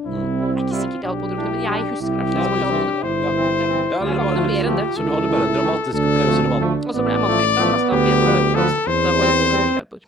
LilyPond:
<<
  \new Staff \with { instrumentName = "Trumpet" } { \time 6/8 \key c \major \tempo 4. = 62 e'8. g'16 f'8 g'4. | g'4. c''4. | f'4 g'8 a'4. | a'4 r8 d''4. |
g'4 a'8 c''4. | }
  \new Staff \with { instrumentName = "Trombone" } { \time 6/8 \key c \major c'4. d'8 e'8 d'8 | e'8 c'8 d'8 e'4. | f'4. e'4. | d'8 c'8 d'8 b8 a8 b8~ |
b4 r8 c'4. | }
  \new Staff \with { instrumentName = "Trumpet" } { \time 6/8 \key c \major r8 e'8 e'8 r8 d'8 d'8 | r8 c'8 c'8 r8 c'8 c'8 | r8 a8 a8 r8 a8 a8 | r8 a8 a8 r8 a8 a8 |
r8 b8 b8 r8 c'8 c'8 | }
  \new Staff \with { instrumentName = "French horn" } { \clef bass \time 6/8 \key c \major r8 g8 g8 r8 g8 g8 | r8 e8 e8 r8 e8 e8 | r8 f8 f8 r8 e8 e8 | r8 f8 f8 r8 f8 f8 |
r8 f8 f8 r8 g8 g8 | }
  \new Staff \with { instrumentName = "Tuba" } { \clef bass \time 6/8 \key c \major c,4. b,,4. | c,4. g,,4. | d,4. cis,4. | d,4. a,,4. |
d,4. e,4. | }
>>